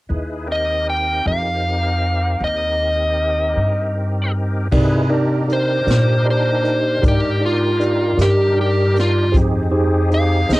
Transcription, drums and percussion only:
4.72 kick, crash
5.49 closed hi-hat
5.87 snare, closed hi-hat
6.65 closed hi-hat
7.03 kick, closed hi-hat
7.80 closed hi-hat
8.19 snare, closed hi-hat
8.96 snare, closed hi-hat
9.34 kick, closed hi-hat
10.11 closed hi-hat
10.50 snare, closed hi-hat

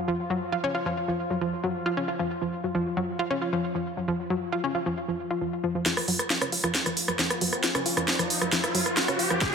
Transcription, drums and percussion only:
5.86 snare, closed hi-hat
5.97 cross-stick, open hi-hat
6.08 open hi-hat
6.19 cross-stick, closed hi-hat
6.30 snare, closed hi-hat
6.42 cross-stick, closed hi-hat
6.52 open hi-hat
6.64 cross-stick, closed hi-hat
6.75 snare, closed hi-hat
6.86 cross-stick, closed hi-hat
6.97 open hi-hat
7.08 cross-stick, closed hi-hat
7.19 snare, closed hi-hat
7.30 cross-stick, closed hi-hat
7.41 open hi-hat
7.53 cross-stick, closed hi-hat
7.64 snare, closed hi-hat
7.75 cross-stick, closed hi-hat
7.86 open hi-hat
7.97 cross-stick, closed hi-hat
8.08 snare, closed hi-hat
8.19 cross-stick, closed hi-hat
8.30 open hi-hat
8.42 cross-stick, closed hi-hat
8.52 snare, closed hi-hat
8.64 cross-stick, closed hi-hat
8.75 open hi-hat
8.86 cross-stick, closed hi-hat
8.97 snare, closed hi-hat
9.08 cross-stick, closed hi-hat
9.19 open hi-hat
9.30 cross-stick, closed hi-hat
9.41 kick, snare, closed hi-hat

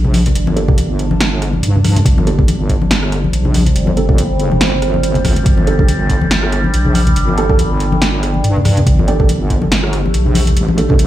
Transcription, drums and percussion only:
0.04 low conga
0.14 open hi-hat, high conga
0.26 closed hi-hat, low conga
0.35 closed hi-hat
0.47 high conga
0.57 closed hi-hat
0.68 kick, low conga
0.78 closed hi-hat, high conga
0.99 closed hi-hat
1.11 high conga
1.20 snare, closed hi-hat
1.42 cross-stick, closed hi-hat
1.53 high conga
1.63 closed hi-hat
1.75 low conga
1.84 cross-stick, open hi-hat, high conga
1.96 closed hi-hat, low conga
2.05 kick, closed hi-hat
2.18 high conga
2.27 closed hi-hat
2.39 kick, low conga
2.48 closed hi-hat, high conga
2.69 kick, closed hi-hat
2.82 high conga
2.91 snare, closed hi-hat
3.03 cross-stick
3.12 cross-stick, closed hi-hat
3.24 high conga
3.33 closed hi-hat
3.45 low conga
3.54 open hi-hat, high conga
3.66 closed hi-hat, low conga
3.76 closed hi-hat
3.87 high conga
3.97 closed hi-hat
4.09 kick, low conga
4.18 closed hi-hat, high conga
4.39 closed hi-hat
4.52 high conga
4.61 snare, closed hi-hat
4.82 cross-stick, closed hi-hat
4.94 high conga
5.03 closed hi-hat
5.15 closed hi-hat, low conga
5.25 kick, cross-stick, open hi-hat, high conga
5.36 closed hi-hat, low conga
5.46 kick, closed hi-hat
5.58 high conga
5.67 closed hi-hat
5.79 kick, low conga
5.88 closed hi-hat, high conga
6.10 kick, closed hi-hat
6.22 high conga
6.31 snare, closed hi-hat
6.43 cross-stick
6.52 cross-stick, closed hi-hat
6.64 high conga
6.74 closed hi-hat
6.85 low conga
6.94 open hi-hat, high conga
7.07 closed hi-hat, low conga
7.16 closed hi-hat
7.28 high conga
7.38 closed hi-hat
7.49 kick, low conga
7.59 closed hi-hat, high conga
7.80 closed hi-hat
7.92 high conga
8.02 snare, closed hi-hat
8.23 cross-stick, closed hi-hat
8.34 high conga
8.44 closed hi-hat
8.56 low conga
8.65 cross-stick, open hi-hat, high conga
8.77 closed hi-hat, low conga
8.87 kick, closed hi-hat
8.99 high conga
9.08 closed hi-hat
9.20 kick, low conga
9.29 closed hi-hat, high conga
9.50 kick, closed hi-hat
9.62 high conga
9.72 snare, closed hi-hat
9.83 cross-stick
9.93 cross-stick, closed hi-hat
10.06 high conga
10.14 closed hi-hat
10.26 low conga
10.35 open hi-hat, high conga
10.47 closed hi-hat, low conga
10.57 closed hi-hat
10.69 high conga
10.78 closed hi-hat
10.89 kick, low conga
10.98 closed hi-hat, high conga

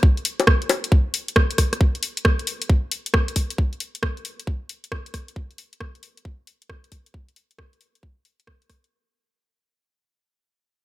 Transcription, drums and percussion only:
0.03 kick
0.17 closed hi-hat
0.25 open hi-hat
0.40 closed hi-hat, high bongo
0.47 kick, cross-stick
0.62 closed hi-hat
0.69 open hi-hat, high bongo
0.84 closed hi-hat
0.92 kick
1.14 open hi-hat
1.28 closed hi-hat
1.36 kick, cross-stick
1.51 closed hi-hat
1.58 kick, cross-stick, open hi-hat
1.73 cross-stick, closed hi-hat
1.81 kick
1.95 closed hi-hat
2.03 open hi-hat
2.17 closed hi-hat
2.25 kick, cross-stick
2.39 closed hi-hat
2.47 open hi-hat
2.62 closed hi-hat
2.69 kick
2.92 open hi-hat
3.06 closed hi-hat
3.14 kick, cross-stick
3.28 closed hi-hat
3.36 kick, open hi-hat
3.50 closed hi-hat
3.58 kick
3.73 closed hi-hat
3.80 open hi-hat
3.95 closed hi-hat
4.03 kick, cross-stick
4.17 closed hi-hat
4.25 open hi-hat
4.40 closed hi-hat
4.47 kick
4.69 open hi-hat
4.84 closed hi-hat
4.92 kick, cross-stick
5.06 closed hi-hat
5.14 kick, cross-stick, open hi-hat
5.28 closed hi-hat
5.36 kick
5.51 closed hi-hat
5.58 open hi-hat
5.73 closed hi-hat
5.80 kick, cross-stick
5.95 closed hi-hat
6.03 open hi-hat
6.17 closed hi-hat
6.25 kick
6.47 open hi-hat
6.62 closed hi-hat
6.70 kick, cross-stick
6.84 closed hi-hat
6.92 kick, open hi-hat
7.06 closed hi-hat
7.14 kick
7.29 closed hi-hat
7.36 open hi-hat
7.51 closed hi-hat
7.59 kick, cross-stick
7.73 closed hi-hat
7.81 open hi-hat
7.95 closed hi-hat
8.03 kick
8.25 open hi-hat
8.40 closed hi-hat
8.47 kick, cross-stick
8.62 closed hi-hat
8.70 kick, cross-stick, open hi-hat
8.84 closed hi-hat

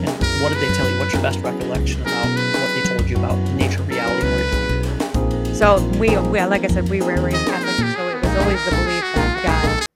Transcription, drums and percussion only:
0.07 snare, ride
0.21 kick, hi-hat pedal
0.38 ride
0.53 ride
0.69 ride
0.84 hi-hat pedal
1.00 ride
1.13 snare, ride
1.31 ride
1.45 hi-hat pedal
1.61 ride
1.75 kick, ride
1.92 ride
2.07 snare, hi-hat pedal
2.23 ride
2.37 ride
2.54 snare, ride
2.68 hi-hat pedal
2.84 ride
2.99 kick, ride
3.16 ride
3.30 hi-hat pedal
3.46 ride
3.60 snare, ride
3.78 ride
3.92 snare, hi-hat pedal
4.07 ride
4.21 ride
4.38 ride
4.52 kick, snare, hi-hat pedal
4.69 ride
4.83 snare, ride
5.00 snare, ride
5.14 kick, hi-hat pedal
5.31 ride
5.45 ride
5.62 ride
5.76 hi-hat pedal
5.93 ride
6.08 snare, ride
6.25 ride
6.38 hi-hat pedal
6.55 ride
6.69 kick, ride
6.86 ride
7.00 snare, hi-hat pedal
7.17 ride
7.31 snare, ride
7.46 snare, ride
7.61 hi-hat pedal
7.78 ride
8.23 kick, snare
8.40 kick, snare
8.71 kick, snare
9.16 kick, snare
9.47 kick, snare
9.64 kick, snare

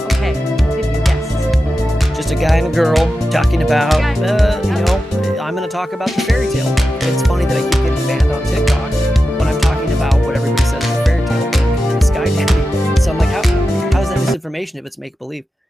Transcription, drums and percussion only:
0.11 kick, clap, closed hi-hat
0.34 closed hi-hat
0.46 closed hi-hat
0.58 kick, closed hi-hat
0.71 closed hi-hat
0.83 closed hi-hat
0.94 closed hi-hat
1.06 kick, clap, closed hi-hat
1.30 closed hi-hat
1.42 closed hi-hat
1.54 kick, closed hi-hat
1.78 closed hi-hat
1.89 closed hi-hat
2.01 kick, clap, closed hi-hat
2.25 closed hi-hat
2.37 closed hi-hat
2.49 kick, closed hi-hat
2.60 closed hi-hat
2.73 closed hi-hat
2.85 closed hi-hat
2.96 kick, clap, closed hi-hat
3.21 closed hi-hat
3.33 closed hi-hat
3.44 kick, closed hi-hat
3.68 closed hi-hat
3.81 closed hi-hat
3.92 kick, clap, closed hi-hat
4.15 closed hi-hat
4.27 closed hi-hat
4.39 kick, closed hi-hat
4.52 closed hi-hat
4.63 closed hi-hat
4.76 closed hi-hat
4.87 kick, clap, closed hi-hat
5.11 closed hi-hat
5.24 closed hi-hat
6.06 snare
6.18 snare
6.30 kick, closed hi-hat, crash
6.42 closed hi-hat
6.54 open hi-hat
6.66 closed hi-hat
6.78 kick, clap, closed hi-hat
7.02 clap, open hi-hat
7.13 closed hi-hat
7.25 kick, closed hi-hat
7.49 open hi-hat
7.61 closed hi-hat
7.73 kick, clap, closed hi-hat
7.96 open hi-hat
8.09 closed hi-hat
8.20 kick, closed hi-hat
8.33 closed hi-hat
8.45 open hi-hat
8.57 closed hi-hat
8.68 kick, clap, closed hi-hat
8.92 open hi-hat
9.04 closed hi-hat
9.16 kick, closed hi-hat
9.40 kick, open hi-hat
9.52 closed hi-hat
9.63 kick, clap, closed hi-hat
9.87 open hi-hat
9.99 closed hi-hat
10.11 kick, closed hi-hat
10.23 closed hi-hat
10.35 open hi-hat
10.47 closed hi-hat
10.58 kick, clap, closed hi-hat
10.82 clap, open hi-hat
10.94 closed hi-hat
11.06 kick, closed hi-hat
11.30 open hi-hat
11.41 closed hi-hat
11.54 kick, clap, closed hi-hat
11.77 open hi-hat
11.90 closed hi-hat
12.01 kick, closed hi-hat
12.13 closed hi-hat
12.26 open hi-hat
12.38 closed hi-hat
12.49 kick, clap, closed hi-hat
12.72 open hi-hat
12.85 closed hi-hat
12.96 kick, closed hi-hat
13.20 kick, open hi-hat
13.33 open hi-hat
13.44 kick, clap, closed hi-hat
13.68 open hi-hat
13.80 closed hi-hat
13.92 kick, closed hi-hat
14.04 closed hi-hat
14.16 open hi-hat
14.28 closed hi-hat

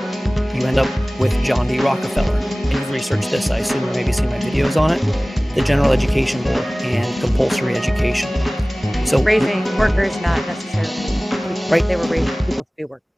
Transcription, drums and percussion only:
0.13 ride, shaker
0.26 kick, high conga, shaker
0.36 kick, ride, shaker
0.50 ride
0.61 ride, high conga, shaker
0.73 snare, low conga, shaker
0.83 snare, clap, ride, shaker
0.97 kick, high conga
1.08 ride, shaker
1.21 ride, shaker
1.31 ride, shaker
1.45 snare, high conga
1.55 kick, ride, shaker
1.69 shaker
1.79 snare, clap, ride, high conga, shaker
2.03 snare, ride, shaker
2.17 snare, high conga, shaker
2.27 kick, ride, shaker
2.40 snare
2.51 ride, high conga, shaker
2.63 snare, low conga, shaker
2.74 snare, clap, ride, shaker
2.88 snare, high conga
2.99 ride, shaker
3.11 ride, shaker
3.23 open hi-hat, shaker
3.36 ride, high conga
3.46 kick, ride, shaker
3.59 snare, shaker
3.70 snare, clap, ride, high conga, shaker
3.94 ride, shaker
4.07 kick, high conga, shaker
4.17 kick, ride, shaker
4.30 ride
4.41 ride, high conga, shaker
4.54 snare, low conga, shaker
4.65 snare, clap, ride, shaker
4.79 kick, high conga
4.88 snare, ride, shaker
4.96 snare, ride
5.02 snare, ride, shaker
5.07 snare, ride
5.13 ride, shaker
5.26 high conga
5.36 kick, ride, shaker
5.50 shaker
5.60 snare, clap, ride, high conga, shaker
5.84 snare, ride, shaker
5.97 snare, high conga, shaker
6.08 kick, ride, shaker
6.21 snare
6.32 ride, high conga, shaker
6.45 snare, low conga, shaker
6.55 snare, clap, ride, shaker
6.68 snare, high conga
6.79 snare, ride, shaker
6.92 ride, shaker
7.03 open hi-hat, shaker
7.16 ride, high conga
7.27 kick, ride, shaker
7.40 snare, shaker
7.51 snare, clap, ride, high conga, shaker
7.75 ride, shaker
7.88 kick, high conga, shaker
7.99 kick, ride, shaker
8.11 ride
8.23 ride, high conga, shaker
8.35 snare, low conga, shaker
8.46 snare, clap, ride, shaker
8.59 kick, high conga
8.70 ride, shaker
8.83 ride, shaker
8.94 ride, shaker
9.07 snare, high conga
9.17 kick, ride, shaker
9.31 shaker
9.41 snare, clap, ride, high conga, shaker
9.65 snare, ride, shaker
9.79 snare, high conga, shaker
9.89 kick, ride, shaker
10.03 snare
10.13 ride, high conga, shaker
10.26 snare, low conga, shaker
10.36 snare, clap, ride, shaker
10.49 snare, high conga
10.60 ride, shaker
10.73 ride, shaker
10.84 open hi-hat, shaker
10.97 ride, high conga
11.08 ride, shaker
11.21 shaker
11.32 snare, clap, ride, high conga, shaker
11.56 open hi-hat, ride, shaker
11.69 ride, high conga, shaker
11.80 kick, ride, shaker
11.93 ride
12.03 snare, ride, high conga, shaker
12.10 snare, ride
12.16 snare, ride, low conga, shaker
12.21 snare, ride
12.27 snare, clap, ride, shaker
12.40 kick, high conga
12.51 snare, ride, shaker

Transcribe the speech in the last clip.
you end up with John D. Rockefeller, and you've researched this, I assume, or maybe seen my Mhm. videos on it. The General Mhm. Education Board and compulsory education. So raising workers, not necessarily people. Right. They were raising people to be workers.